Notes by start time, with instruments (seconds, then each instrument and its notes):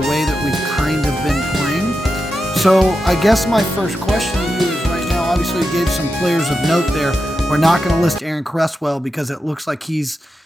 Already playing: fretless electric bass F1, distorted electric guitar F2 C3 F3, analog synth pad F3 C4 D#4 G#4, grand piano C4 D#4 F4 G#4 C5
0.02 analog polysynth F3 D#4 G#4, harmonica A#5, closed hi-hat
0.15 closed hi-hat
0.27 analog polysynth G#3 F4 C5, harmonica G#5, kick, closed hi-hat
0.40 fretless electric bass F1, closed hi-hat
0.53 snare, tambourine
0.66 closed hi-hat
0.78 fretless electric bass F1, distorted electric guitar C3 F3, analog polysynth F3 D#4 G#4, harmonica F5, kick, closed hi-hat
0.91 closed hi-hat
1.03 fretless electric bass F1, distorted electric guitar F2 C3 F3, analog polysynth G#3 F4 C5, harmonica G5, kick, closed hi-hat
1.16 analog polysynth F3 D#4 G#4, closed hi-hat
1.29 fretless electric bass F1, harmonica F5, kick, closed hi-hat
1.42 analog polysynth F3 D#4 G#4, closed hi-hat
1.54 fretless electric bass F1, distorted electric guitar F2 C3 F3, snare, tambourine
1.68 harmonica D#5, closed hi-hat
1.80 fretless electric bass G1, harmonica D#5, closed hi-hat
1.93 closed hi-hat
2.04 fretless electric bass G#1, distorted electric guitar G#2 D#3 G#3, analog synth pad G#3 G5, grand piano C4 D#4 G4 G#4 C5, harmonica F5, kick, closed hi-hat
2.19 closed hi-hat
2.31 harmonica D#5, closed hi-hat
2.43 fretless electric bass G#1, closed hi-hat
2.56 snare, tambourine
2.69 closed hi-hat
2.80 fretless electric bass G#1, distorted electric guitar D#3 G#3, harmonica G#4, kick, closed hi-hat
2.94 closed hi-hat
3.06 fretless electric bass F#1, distorted electric guitar F#2 C#3 F#3, analog synth pad F#3 C#4 E4 A#4, grand piano C#4 E4 F#4 A#4 C#5, kick, closed hi-hat
3.20 closed hi-hat
3.32 fretless electric bass F#1, kick, closed hi-hat
3.46 closed hi-hat
3.57 fretless electric bass F#1, distorted electric guitar F#2 C#3 F#3, snare, tambourine
3.71 closed hi-hat
3.83 fretless electric bass A#1, open hi-hat
3.96 closed hi-hat
4.08 fretless electric bass B1, analog polysynth D#3 B3 F#4, analog synth pad F#3 B3 D#4, grand piano B3 D#4 F#4 B4 D#5, harmonica G#5, kick, crash
4.22 closed hi-hat
4.34 analog polysynth F#3 D#4 B4, harmonica F#5, kick, closed hi-hat
4.47 fretless electric bass B1, closed hi-hat
4.60 snare, tambourine
4.73 harmonica E5, closed hi-hat
4.85 fretless electric bass B1, analog polysynth G#3 E4 G#4, harmonica D#5, kick, closed hi-hat
4.98 closed hi-hat
5.10 fretless electric bass B1, analog polysynth C#4 A#4 C#5, kick, closed hi-hat
5.23 analog polysynth F#3 D#4 B4, closed hi-hat
5.36 fretless electric bass B1, harmonica D#5, kick, closed hi-hat
5.48 analog polysynth F#3 D#4 B4, closed hi-hat
5.61 fretless electric bass B1, harmonica C#5, snare, tambourine
5.75 closed hi-hat
5.85 fretless electric bass C#2, analog synth pad C#3 C#4 G#4, grand piano C#4 D#4 G#4 C#5 D#5, kick, crash
6.00 closed hi-hat
6.13 harmonica G#5, closed hi-hat
6.26 closed hi-hat
6.39 harmonica F#5, closed hi-hat
6.50 fretless electric bass C#2, closed hi-hat
6.63 snare, tambourine
6.76 closed hi-hat
6.88 fretless electric bass C#2, harmonica D#5, kick, closed hi-hat
7.01 closed hi-hat
7.14 fretless electric bass C#2, kick, closed hi-hat
7.27 closed hi-hat
7.39 fretless electric bass C#2, harmonica D#5, kick, closed hi-hat
7.53 closed hi-hat
7.65 fretless electric bass C#2, harmonica C#5, snare, tambourine
7.78 closed hi-hat
7.89 fretless electric bass G#1, analog synth pad G#3 F#4 B4, grand piano D#4 F#4 G#4 B4 D#5, kick, closed hi-hat
8.03 closed hi-hat
8.15 analog polysynth D#3 G#4, closed hi-hat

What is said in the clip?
way that we've kind of been playing. So I guess my first question to you is right now, obviously you gave some players of note there. We're not going to list Aaron Cresswell because it looks like he's